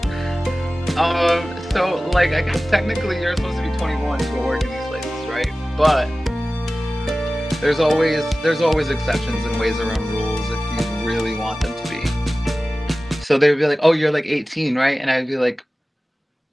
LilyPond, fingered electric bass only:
\new Staff \with { instrumentName = "Fingered electric bass" } { \clef bass \time 4/4 \key bes \major \tempo 4 = 72 f,,2~ f,,8 f,,4. | c,2~ c,8 c,4 bes,,8~ | bes,,2~ bes,,8 bes,,4. | bes,,2~ bes,,8 bes,,4. | }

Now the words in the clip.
um, so like, I guess technically you're supposed to be 21 to work in these places, right? But there's always there's always exceptions and ways around rules if you really want them to be. So they would be like, "Oh, you're like 18, right?" And I'd be like,